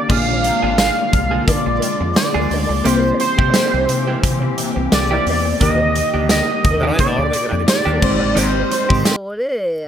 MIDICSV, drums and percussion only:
0, 0, Header, 1, 2, 480
1, 0, Start_track
1, 0, Tempo, 689655
1, 65, Time_signature, 4, 2, 24, 8
1, 6377, End_track
2, 0, Start_track
2, 0, Title_t, "Drums"
2, 67, Note_on_c, 9, 36, 109
2, 68, Note_on_c, 9, 49, 104
2, 137, Note_off_c, 9, 36, 0
2, 137, Note_off_c, 9, 49, 0
2, 308, Note_on_c, 9, 42, 78
2, 378, Note_off_c, 9, 42, 0
2, 544, Note_on_c, 9, 38, 122
2, 546, Note_on_c, 9, 42, 92
2, 546, Note_on_c, 9, 54, 91
2, 547, Note_off_c, 9, 54, 0
2, 547, Note_on_c, 9, 54, 73
2, 614, Note_off_c, 9, 38, 0
2, 615, Note_off_c, 9, 42, 0
2, 616, Note_off_c, 9, 54, 0
2, 787, Note_on_c, 9, 42, 72
2, 789, Note_on_c, 9, 36, 107
2, 857, Note_off_c, 9, 42, 0
2, 858, Note_off_c, 9, 36, 0
2, 1027, Note_on_c, 9, 42, 88
2, 1028, Note_on_c, 9, 36, 94
2, 1097, Note_off_c, 9, 42, 0
2, 1098, Note_off_c, 9, 36, 0
2, 1269, Note_on_c, 9, 42, 84
2, 1338, Note_off_c, 9, 42, 0
2, 1505, Note_on_c, 9, 54, 96
2, 1506, Note_off_c, 9, 54, 0
2, 1506, Note_on_c, 9, 38, 109
2, 1506, Note_on_c, 9, 42, 67
2, 1506, Note_on_c, 9, 54, 65
2, 1575, Note_off_c, 9, 38, 0
2, 1575, Note_off_c, 9, 42, 0
2, 1576, Note_off_c, 9, 54, 0
2, 1747, Note_on_c, 9, 46, 75
2, 1817, Note_off_c, 9, 46, 0
2, 1986, Note_on_c, 9, 42, 94
2, 2056, Note_off_c, 9, 42, 0
2, 2226, Note_on_c, 9, 42, 73
2, 2295, Note_off_c, 9, 42, 0
2, 2357, Note_on_c, 9, 36, 97
2, 2427, Note_off_c, 9, 36, 0
2, 2462, Note_on_c, 9, 38, 124
2, 2463, Note_on_c, 9, 42, 93
2, 2463, Note_on_c, 9, 54, 86
2, 2464, Note_off_c, 9, 54, 0
2, 2464, Note_on_c, 9, 54, 75
2, 2531, Note_off_c, 9, 38, 0
2, 2533, Note_off_c, 9, 42, 0
2, 2534, Note_off_c, 9, 54, 0
2, 2706, Note_on_c, 9, 42, 75
2, 2776, Note_off_c, 9, 42, 0
2, 2947, Note_on_c, 9, 36, 95
2, 2948, Note_on_c, 9, 42, 89
2, 3017, Note_off_c, 9, 36, 0
2, 3018, Note_off_c, 9, 42, 0
2, 3187, Note_on_c, 9, 42, 88
2, 3257, Note_off_c, 9, 42, 0
2, 3425, Note_on_c, 9, 38, 109
2, 3425, Note_on_c, 9, 42, 68
2, 3425, Note_on_c, 9, 54, 63
2, 3494, Note_off_c, 9, 38, 0
2, 3494, Note_off_c, 9, 42, 0
2, 3495, Note_off_c, 9, 54, 0
2, 3665, Note_on_c, 9, 46, 79
2, 3735, Note_off_c, 9, 46, 0
2, 3903, Note_on_c, 9, 42, 98
2, 3905, Note_on_c, 9, 36, 112
2, 3973, Note_off_c, 9, 42, 0
2, 3975, Note_off_c, 9, 36, 0
2, 4144, Note_on_c, 9, 42, 79
2, 4214, Note_off_c, 9, 42, 0
2, 4380, Note_on_c, 9, 38, 124
2, 4382, Note_on_c, 9, 42, 91
2, 4383, Note_on_c, 9, 54, 74
2, 4386, Note_off_c, 9, 54, 0
2, 4386, Note_on_c, 9, 54, 88
2, 4450, Note_off_c, 9, 38, 0
2, 4451, Note_off_c, 9, 42, 0
2, 4456, Note_off_c, 9, 54, 0
2, 4624, Note_on_c, 9, 42, 76
2, 4626, Note_on_c, 9, 36, 111
2, 4694, Note_off_c, 9, 42, 0
2, 4696, Note_off_c, 9, 36, 0
2, 4863, Note_on_c, 9, 42, 86
2, 4865, Note_on_c, 9, 36, 96
2, 4932, Note_off_c, 9, 42, 0
2, 4934, Note_off_c, 9, 36, 0
2, 5104, Note_on_c, 9, 42, 85
2, 5174, Note_off_c, 9, 42, 0
2, 5344, Note_on_c, 9, 54, 94
2, 5345, Note_off_c, 9, 54, 0
2, 5345, Note_on_c, 9, 38, 113
2, 5345, Note_on_c, 9, 42, 68
2, 5345, Note_on_c, 9, 54, 66
2, 5414, Note_off_c, 9, 38, 0
2, 5414, Note_off_c, 9, 42, 0
2, 5415, Note_off_c, 9, 54, 0
2, 5585, Note_on_c, 9, 36, 109
2, 5585, Note_on_c, 9, 57, 81
2, 5654, Note_off_c, 9, 36, 0
2, 5654, Note_off_c, 9, 57, 0
2, 5824, Note_on_c, 9, 42, 98
2, 5893, Note_off_c, 9, 42, 0
2, 6066, Note_on_c, 9, 42, 79
2, 6135, Note_off_c, 9, 42, 0
2, 6196, Note_on_c, 9, 36, 100
2, 6266, Note_off_c, 9, 36, 0
2, 6301, Note_on_c, 9, 38, 125
2, 6302, Note_on_c, 9, 54, 89
2, 6303, Note_on_c, 9, 42, 91
2, 6304, Note_off_c, 9, 54, 0
2, 6304, Note_on_c, 9, 54, 79
2, 6371, Note_off_c, 9, 38, 0
2, 6373, Note_off_c, 9, 42, 0
2, 6373, Note_off_c, 9, 54, 0
2, 6377, End_track
0, 0, End_of_file